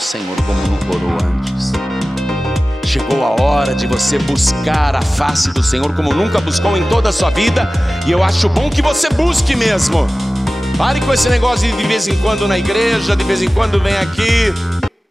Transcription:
Already playing: riser, swell
0.02 snare
0.20 snare
0.38 C2 D#4 G4 A#4 C5, kick, closed hi-hat, crash
0.65 kick, cross-stick, closed hi-hat
0.81 C2, closed hi-hat
0.92 snare, closed hi-hat
1.08 C2
1.20 C2, kick, closed hi-hat
1.47 closed hi-hat
1.74 C2 D#4 G4 A#4 C5, closed hi-hat
1.90 A#4
2.01 snare, closed hi-hat
2.17 C5, closed hi-hat
2.29 D#4 G4 A#4 C5
2.44 D#4 G4 A#4 C5
2.56 kick, closed hi-hat
2.83 kick, cross-stick, snare, closed hi-hat
2.99 D#4 G4 A#4 C5, closed hi-hat
3.10 D#4 G4 A#4 C5, snare, closed hi-hat
3.37 C2 C5, kick, closed hi-hat
3.65 closed hi-hat
3.81 cross-stick
3.92 C2, cross-stick, closed hi-hat
3.96 closed hi-hat
4.00 closed hi-hat
4.04 A#4, closed hi-hat
4.19 A#4, snare
4.28 closed hi-hat
4.35 kick, closed hi-hat
4.47 B1 D#4 G4 A#4 C5
4.74 F2, kick, closed hi-hat
5.01 kick, cross-stick, closed hi-hat
5.17 F2, closed hi-hat
5.29 snare, closed hi-hat
5.44 F2
5.56 F2, kick, closed hi-hat
5.83 closed hi-hat
6.10 F2 D#4 F4 G#4 A#4 C5
6.27 A#4
6.38 snare, closed hi-hat
6.54 C5, closed hi-hat
6.65 E2 D#4 F4 G#4 C5
6.81 D#4 F4 G#4 C5
6.92 kick, closed hi-hat
7.20 C5, kick, cross-stick, snare, closed hi-hat
7.35 D#4 F4 G#4 C5, closed hi-hat
7.47 F2 D#4 F4 G#4 C5 F5, snare, closed hi-hat
7.63 F2 F5
7.74 kick, closed hi-hat
7.90 F5
8.01 F5, closed hi-hat
8.17 F2, cross-stick
8.29 cross-stick, closed hi-hat
8.56 snare, closed hi-hat
8.72 kick, closed hi-hat
8.83 D#4 F4 G#4 C5
9.11 C2, kick, open hi-hat
9.26 open hi-hat
9.38 kick, cross-stick, open hi-hat
9.54 C2, open hi-hat
9.65 snare, open hi-hat
9.81 C2, open hi-hat
9.92 C2, kick, open hi-hat
10.08 open hi-hat
10.20 open hi-hat
10.36 open hi-hat
10.47 C2 D#4 G4 A#4 C5, open hi-hat
10.63 A#4, open hi-hat
10.74 snare, open hi-hat
10.90 C5, open hi-hat
11.01 D#4 G4 A#4 C5, open hi-hat
11.17 D#4 G4 A#4 C5, open hi-hat
11.29 kick, open hi-hat
11.45 open hi-hat
11.56 kick, cross-stick, snare, open hi-hat
11.72 D#4 G4 A#4 C5, open hi-hat
11.83 D#4 G4 A#4 C5, snare, open hi-hat
11.99 open hi-hat
12.10 C2 C5, kick, open hi-hat
12.26 open hi-hat
12.38 open hi-hat
12.54 cross-stick, open hi-hat
12.65 C2, cross-stick, open hi-hat
12.81 A#4, open hi-hat
12.92 A#4, snare, open hi-hat
13.08 kick, open hi-hat
13.20 B1 D#4 G4 A#4 C5, open hi-hat
13.36 open hi-hat
13.47 F2, kick, open hi-hat
13.63 open hi-hat
13.74 kick, cross-stick
13.90 F2, open hi-hat
14.01 snare, open hi-hat
14.17 F2, open hi-hat
14.29 F2, kick, open hi-hat
14.45 open hi-hat
14.56 open hi-hat
14.72 open hi-hat
14.83 F2 D#4 F4 G#4 A#4 C5

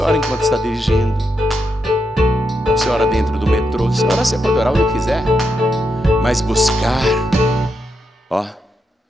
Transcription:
0.07 A1 G4 A4 B4 D5
0.23 clap, tambourine
0.40 G4 A4 B4 D5
0.56 tambourine
0.87 G1 G4 A4 B4 D5, kick
1.20 tambourine
1.38 G4 A4 B4
1.51 clap, tambourine
1.84 A1 G4 A4 B4 D5, tambourine
2.17 B1 A3 B3 D4 F#4 A4 B4 D5, kick
2.49 tambourine
2.66 A1 F#4 A4 B4 D5
2.81 clap, tambourine
2.98 F#4 A4 B4 D5
3.13 C#2, tambourine
3.46 F#4 A4 B4 D5, kick
3.78 B1, tambourine
3.97 F#4 A4 B4
4.11 clap, tambourine
4.43 F#4 A4 B4 D5, tambourine
4.74 A1 E3 C#4 E4 F#4 A4 C#5, kick
5.08 tambourine
5.25 B1 E4 F#4 A4 C#5
5.40 clap, tambourine
5.58 E4 F#4 A4 C#5
5.72 tambourine
6.04 A1 E4 F#4 A4 C#5, kick
6.37 tambourine
6.54 E4 F#4 A4
6.69 clap, tambourine
7.01 A1 E4 F#4 A4 C#5, tambourine
7.33 B1 D3 A3 B3 D4 F#4 B4 D5, kick, snare, tambourine, crash
7.37 A4

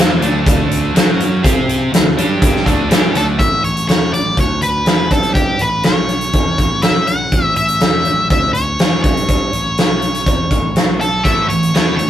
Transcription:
Already playing: E2 E3 B3 E4
0.20 D2 D3 A3 D4, closed hi-hat
0.46 kick, closed hi-hat
0.71 closed hi-hat
0.94 F#2 F#3 C#4 F#4, snare, closed hi-hat
1.20 closed hi-hat
1.43 C3 C4 G4 C5, kick, closed hi-hat
1.69 closed hi-hat
1.92 D2 D3 A3, snare, closed hi-hat
2.17 G2 G3 D4 G4, closed hi-hat
2.42 kick, closed hi-hat
2.56 snare
2.65 D2 D3 A3 D4, kick, closed hi-hat
2.90 G2 G3 D4 G4, snare, closed hi-hat
3.14 D2 D3 A3 D4 A4, closed hi-hat
3.39 A1 E5, kick, closed hi-hat
3.64 A1 C#5, closed hi-hat
3.77 closed hi-hat
3.88 E2 C#5, snare, closed hi-hat
4.12 A1 D5, closed hi-hat
4.37 D2 C#5, kick, closed hi-hat
4.62 B4, closed hi-hat
4.85 E2, snare, closed hi-hat
5.10 G2 A4, kick, closed hi-hat
5.23 closed hi-hat
5.34 G4, kick, closed hi-hat
5.59 A1 B4, closed hi-hat
5.83 B1 C#5, snare, closed hi-hat
6.09 closed hi-hat
6.21 closed hi-hat
6.33 E2, kick, closed hi-hat
6.58 A1, kick, closed hi-hat
6.82 B1 E5, snare, closed hi-hat
7.07 F#5, closed hi-hat
7.32 A1, kick, closed hi-hat
7.56 A1 E5, closed hi-hat
7.68 closed hi-hat
7.80 E2, snare, closed hi-hat
8.05 A1, closed hi-hat
8.30 D2 E5, kick, closed hi-hat
8.53 C#5, closed hi-hat
8.79 E2, snare, closed hi-hat
9.03 G2 C#5, kick, closed hi-hat
9.17 closed hi-hat
9.29 kick, closed hi-hat
9.53 A1, closed hi-hat
9.78 B1, snare, closed hi-hat
10.02 closed hi-hat
10.15 closed hi-hat
10.26 E2, kick, closed hi-hat
10.51 A1, kick, closed hi-hat
10.75 B1, snare, closed hi-hat
11.01 A4, closed hi-hat
11.24 A1 A2 E3 A3 E5, kick, closed hi-hat
11.49 A1 A2 E3 C#5, closed hi-hat
11.63 closed hi-hat
11.74 E2 E3 B3 E4, snare, closed hi-hat
11.97 A1 A2 E3 C#5, closed hi-hat

